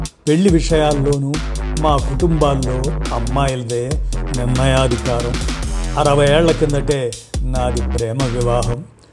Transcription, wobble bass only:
0, 0, Header, 1, 2, 480
1, 0, Start_track
1, 0, Tempo, 428571
1, 541, Time_signature, 4, 2, 24, 8
1, 9784, End_track
2, 0, Start_track
2, 0, Title_t, "Wobble bass"
2, 0, Program_c, 0, 39
2, 780, Note_on_c, 0, 29, 96
2, 1243, Note_off_c, 0, 29, 0
2, 1501, Note_on_c, 0, 32, 96
2, 2443, Note_off_c, 0, 32, 0
2, 2461, Note_on_c, 0, 34, 98
2, 2923, Note_off_c, 0, 34, 0
2, 2942, Note_on_c, 0, 32, 97
2, 3163, Note_off_c, 0, 32, 0
2, 3181, Note_on_c, 0, 32, 102
2, 3883, Note_off_c, 0, 32, 0
2, 4620, Note_on_c, 0, 29, 97
2, 5083, Note_off_c, 0, 29, 0
2, 5100, Note_on_c, 0, 34, 98
2, 5449, Note_off_c, 0, 34, 0
2, 5470, Note_on_c, 0, 37, 100
2, 5690, Note_off_c, 0, 37, 0
2, 5710, Note_on_c, 0, 32, 94
2, 6283, Note_off_c, 0, 32, 0
2, 6301, Note_on_c, 0, 29, 97
2, 6763, Note_off_c, 0, 29, 0
2, 6780, Note_on_c, 0, 27, 97
2, 7003, Note_off_c, 0, 27, 0
2, 7020, Note_on_c, 0, 27, 99
2, 7723, Note_off_c, 0, 27, 0
2, 8460, Note_on_c, 0, 36, 96
2, 8923, Note_off_c, 0, 36, 0
2, 9180, Note_on_c, 0, 27, 99
2, 9784, Note_off_c, 0, 27, 0
2, 9784, End_track
0, 0, End_of_file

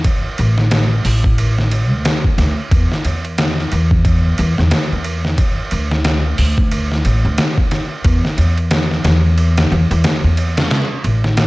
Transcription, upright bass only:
0, 0, Header, 1, 2, 480
1, 0, Start_track
1, 0, Tempo, 666667
1, 32, Time_signature, 4, 2, 24, 8
1, 8255, End_track
2, 0, Start_track
2, 0, Title_t, "Upright bass"
2, 0, Program_c, 0, 32
2, 281, Note_on_c, 0, 33, 82
2, 738, Note_off_c, 0, 33, 0
2, 756, Note_on_c, 0, 33, 81
2, 1377, Note_off_c, 0, 33, 0
2, 1377, Note_on_c, 0, 38, 92
2, 1462, Note_off_c, 0, 38, 0
2, 1712, Note_on_c, 0, 38, 92
2, 1837, Note_off_c, 0, 38, 0
2, 1955, Note_on_c, 0, 40, 90
2, 2078, Note_off_c, 0, 40, 0
2, 2196, Note_on_c, 0, 40, 75
2, 2655, Note_off_c, 0, 40, 0
2, 2680, Note_on_c, 0, 40, 82
2, 3137, Note_off_c, 0, 40, 0
2, 3161, Note_on_c, 0, 40, 91
2, 3281, Note_off_c, 0, 40, 0
2, 3304, Note_on_c, 0, 40, 84
2, 3386, Note_off_c, 0, 40, 0
2, 3545, Note_on_c, 0, 40, 79
2, 3859, Note_off_c, 0, 40, 0
2, 4118, Note_on_c, 0, 38, 79
2, 4576, Note_off_c, 0, 38, 0
2, 4597, Note_on_c, 0, 38, 83
2, 5056, Note_off_c, 0, 38, 0
2, 5077, Note_on_c, 0, 33, 85
2, 5199, Note_off_c, 0, 33, 0
2, 5218, Note_on_c, 0, 38, 81
2, 5302, Note_off_c, 0, 38, 0
2, 5793, Note_on_c, 0, 40, 95
2, 5918, Note_off_c, 0, 40, 0
2, 6034, Note_on_c, 0, 40, 79
2, 6494, Note_off_c, 0, 40, 0
2, 6513, Note_on_c, 0, 40, 87
2, 6974, Note_off_c, 0, 40, 0
2, 6996, Note_on_c, 0, 40, 98
2, 7119, Note_off_c, 0, 40, 0
2, 7134, Note_on_c, 0, 40, 93
2, 7220, Note_off_c, 0, 40, 0
2, 7373, Note_on_c, 0, 40, 76
2, 7693, Note_off_c, 0, 40, 0
2, 7952, Note_on_c, 0, 33, 83
2, 8255, Note_off_c, 0, 33, 0
2, 8255, End_track
0, 0, End_of_file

